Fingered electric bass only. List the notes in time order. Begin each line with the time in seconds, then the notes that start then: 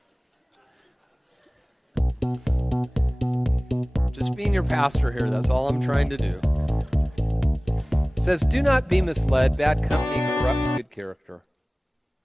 1.97 B1
2.22 B2
2.47 B1
2.72 B2
2.96 B1
3.21 B2
3.46 B1
3.71 B2
3.96 B1
4.20 B2
4.45 B1
4.70 B2
4.95 B1
5.20 B2
5.44 B1
5.69 B2
5.94 D2
6.19 A1
6.43 D2
6.68 A1
6.93 D2
7.18 A1
7.43 D2
7.67 A1
7.92 D2
8.17 A1
8.42 D2
8.67 A1
8.92 D2
9.16 A1
9.41 D2
9.66 A1
9.91 B1
10.16 B2
10.40 B1
10.65 B2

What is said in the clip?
Just being your pastor here, that's all I'm trying to do. says, Do not be misled. Bad company corrupts good character.